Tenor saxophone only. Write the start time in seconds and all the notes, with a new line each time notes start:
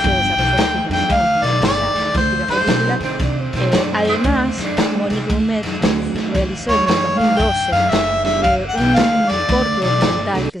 3.04 C4
3.22 D4
3.40 C4
3.56 C4
3.73 D4
3.92 C4
4.09 C4
4.26 D4
4.43 C4
4.63 D4